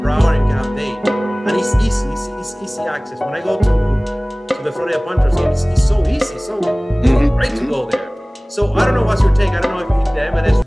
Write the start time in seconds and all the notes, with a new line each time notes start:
Already playing: G#3 B3 F#4 A#4 B4 A#5
0.04 G1
0.17 G#1 G#3 F#4, kick, closed hi-hat
0.21 A#4 B4
0.64 closed hi-hat
0.87 closed hi-hat
1.03 G#3 F#4, closed hi-hat
1.07 A#4 B4, cross-stick
1.46 G#3 F#4, closed hi-hat
1.50 A#4 B4
1.74 F#1, kick
2.78 D#5 G#5
3.21 C#5 F#5
3.47 A#4 D#5
3.60 G#1 G#3 F#4, kick, closed hi-hat
3.65 A#4 B4
4.07 closed hi-hat
4.30 closed hi-hat
4.49 cross-stick, closed hi-hat
4.75 F#4 B4
4.92 A#4 D#5, closed hi-hat
5.17 F#1 C#5 F#5, kick
5.32 F1 F3 F4
5.36 A4 D5, closed hi-hat
5.45 D#5
5.77 C2, kick, closed hi-hat
6.05 closed hi-hat
6.20 cross-stick, closed hi-hat
6.60 F3 F4, closed hi-hat
6.64 A4 D#5
6.90 A1
7.03 A#1 A#3 E4, kick, closed hi-hat
7.07 G#4 C5
7.16 C#5
7.50 closed hi-hat
7.73 closed hi-hat
7.91 cross-stick, closed hi-hat
8.35 closed hi-hat
8.62 G#1
8.75 A1 A2 G3 F#4
8.79 B4 C#5, closed hi-hat
9.20 G1 B5, kick, closed hi-hat
9.47 F#5 B5, closed hi-hat
9.63 E5 A5, cross-stick, closed hi-hat
9.89 C#5 G5, kick
10.05 C#5 F#5, closed hi-hat
10.33 G1 B4 E5
10.46 G#1 G#3 F#4, kick, closed hi-hat
10.50 A#4 B4